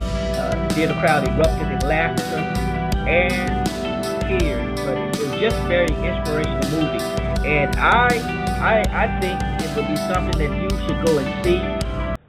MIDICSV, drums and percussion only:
0, 0, Header, 1, 2, 480
1, 0, Start_track
1, 0, Key_signature, 1, "major"
1, 0, Tempo, 740741
1, 1894, Time_signature, 4, 2, 24, 8
1, 7876, End_track
2, 0, Start_track
2, 0, Title_t, "Drums"
2, 218, Note_on_c, 9, 54, 62
2, 283, Note_off_c, 9, 54, 0
2, 337, Note_on_c, 9, 43, 65
2, 402, Note_off_c, 9, 43, 0
2, 454, Note_on_c, 9, 38, 117
2, 455, Note_on_c, 9, 54, 90
2, 519, Note_off_c, 9, 38, 0
2, 519, Note_off_c, 9, 54, 0
2, 696, Note_on_c, 9, 54, 69
2, 761, Note_off_c, 9, 54, 0
2, 814, Note_on_c, 9, 43, 72
2, 879, Note_off_c, 9, 43, 0
2, 934, Note_on_c, 9, 43, 68
2, 934, Note_on_c, 9, 54, 64
2, 935, Note_on_c, 9, 36, 88
2, 999, Note_off_c, 9, 43, 0
2, 999, Note_off_c, 9, 54, 0
2, 1000, Note_off_c, 9, 36, 0
2, 1169, Note_on_c, 9, 54, 64
2, 1174, Note_on_c, 9, 36, 94
2, 1234, Note_off_c, 9, 54, 0
2, 1239, Note_off_c, 9, 36, 0
2, 1410, Note_on_c, 9, 38, 119
2, 1411, Note_on_c, 9, 54, 106
2, 1475, Note_off_c, 9, 38, 0
2, 1475, Note_off_c, 9, 54, 0
2, 1654, Note_on_c, 9, 43, 66
2, 1654, Note_on_c, 9, 54, 65
2, 1719, Note_off_c, 9, 43, 0
2, 1719, Note_off_c, 9, 54, 0
2, 1893, Note_on_c, 9, 43, 114
2, 1895, Note_on_c, 9, 36, 109
2, 1958, Note_off_c, 9, 43, 0
2, 1959, Note_off_c, 9, 36, 0
2, 2135, Note_on_c, 9, 54, 65
2, 2200, Note_off_c, 9, 54, 0
2, 2252, Note_on_c, 9, 43, 64
2, 2316, Note_off_c, 9, 43, 0
2, 2370, Note_on_c, 9, 38, 119
2, 2370, Note_on_c, 9, 54, 97
2, 2435, Note_off_c, 9, 38, 0
2, 2435, Note_off_c, 9, 54, 0
2, 2613, Note_on_c, 9, 54, 67
2, 2678, Note_off_c, 9, 54, 0
2, 2729, Note_on_c, 9, 43, 69
2, 2794, Note_off_c, 9, 43, 0
2, 2850, Note_on_c, 9, 43, 68
2, 2850, Note_on_c, 9, 54, 62
2, 2852, Note_on_c, 9, 36, 82
2, 2914, Note_off_c, 9, 43, 0
2, 2914, Note_off_c, 9, 54, 0
2, 2917, Note_off_c, 9, 36, 0
2, 3089, Note_on_c, 9, 54, 63
2, 3154, Note_off_c, 9, 54, 0
2, 3327, Note_on_c, 9, 38, 113
2, 3328, Note_on_c, 9, 54, 99
2, 3392, Note_off_c, 9, 38, 0
2, 3393, Note_off_c, 9, 54, 0
2, 3566, Note_on_c, 9, 43, 64
2, 3566, Note_on_c, 9, 54, 62
2, 3631, Note_off_c, 9, 43, 0
2, 3631, Note_off_c, 9, 54, 0
2, 3811, Note_on_c, 9, 43, 127
2, 3812, Note_on_c, 9, 36, 103
2, 3875, Note_off_c, 9, 43, 0
2, 3877, Note_off_c, 9, 36, 0
2, 4052, Note_on_c, 9, 54, 63
2, 4117, Note_off_c, 9, 54, 0
2, 4172, Note_on_c, 9, 43, 68
2, 4237, Note_off_c, 9, 43, 0
2, 4292, Note_on_c, 9, 38, 114
2, 4293, Note_on_c, 9, 54, 90
2, 4357, Note_off_c, 9, 38, 0
2, 4357, Note_off_c, 9, 54, 0
2, 4530, Note_on_c, 9, 54, 71
2, 4595, Note_off_c, 9, 54, 0
2, 4649, Note_on_c, 9, 43, 73
2, 4713, Note_off_c, 9, 43, 0
2, 4769, Note_on_c, 9, 43, 64
2, 4769, Note_on_c, 9, 54, 70
2, 4771, Note_on_c, 9, 36, 84
2, 4834, Note_off_c, 9, 43, 0
2, 4834, Note_off_c, 9, 54, 0
2, 4836, Note_off_c, 9, 36, 0
2, 5007, Note_on_c, 9, 54, 62
2, 5011, Note_on_c, 9, 36, 91
2, 5072, Note_off_c, 9, 54, 0
2, 5076, Note_off_c, 9, 36, 0
2, 5132, Note_on_c, 9, 43, 64
2, 5197, Note_off_c, 9, 43, 0
2, 5248, Note_on_c, 9, 38, 120
2, 5249, Note_on_c, 9, 54, 106
2, 5313, Note_off_c, 9, 38, 0
2, 5314, Note_off_c, 9, 54, 0
2, 5488, Note_on_c, 9, 43, 64
2, 5488, Note_on_c, 9, 54, 65
2, 5553, Note_off_c, 9, 43, 0
2, 5553, Note_off_c, 9, 54, 0
2, 5730, Note_on_c, 9, 43, 124
2, 5732, Note_on_c, 9, 36, 116
2, 5795, Note_off_c, 9, 43, 0
2, 5797, Note_off_c, 9, 36, 0
2, 5974, Note_on_c, 9, 54, 64
2, 6039, Note_off_c, 9, 54, 0
2, 6093, Note_on_c, 9, 43, 69
2, 6158, Note_off_c, 9, 43, 0
2, 6217, Note_on_c, 9, 38, 111
2, 6217, Note_on_c, 9, 54, 90
2, 6282, Note_off_c, 9, 38, 0
2, 6282, Note_off_c, 9, 54, 0
2, 6455, Note_on_c, 9, 54, 67
2, 6519, Note_off_c, 9, 54, 0
2, 6574, Note_on_c, 9, 43, 72
2, 6639, Note_off_c, 9, 43, 0
2, 6693, Note_on_c, 9, 36, 91
2, 6693, Note_on_c, 9, 43, 65
2, 6693, Note_on_c, 9, 54, 67
2, 6758, Note_off_c, 9, 36, 0
2, 6758, Note_off_c, 9, 43, 0
2, 6758, Note_off_c, 9, 54, 0
2, 6933, Note_on_c, 9, 36, 92
2, 6933, Note_on_c, 9, 54, 61
2, 6998, Note_off_c, 9, 36, 0
2, 6998, Note_off_c, 9, 54, 0
2, 7055, Note_on_c, 9, 43, 63
2, 7120, Note_off_c, 9, 43, 0
2, 7172, Note_on_c, 9, 38, 127
2, 7173, Note_on_c, 9, 54, 96
2, 7236, Note_off_c, 9, 38, 0
2, 7237, Note_off_c, 9, 54, 0
2, 7412, Note_on_c, 9, 43, 59
2, 7412, Note_on_c, 9, 54, 59
2, 7477, Note_off_c, 9, 43, 0
2, 7477, Note_off_c, 9, 54, 0
2, 7654, Note_on_c, 9, 36, 113
2, 7655, Note_on_c, 9, 43, 127
2, 7718, Note_off_c, 9, 36, 0
2, 7720, Note_off_c, 9, 43, 0
2, 7876, End_track
0, 0, End_of_file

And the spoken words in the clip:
uh, the crowd erupted in laughter and tears. But it, it was just a very inspirational movie, and I, I, I think it would be something that you should go and see.